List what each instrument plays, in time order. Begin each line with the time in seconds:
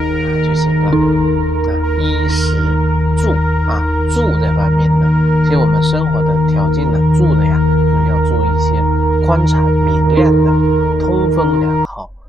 Already playing: synth drone D#2 D#3, ambient pad A#3 D#4 A#4, synth bell G#4, synth texture A#4
0.88 synth drone D#2 D#3, synth texture A#4
0.93 synth bell D#4, impact
10.17 synth bell D#4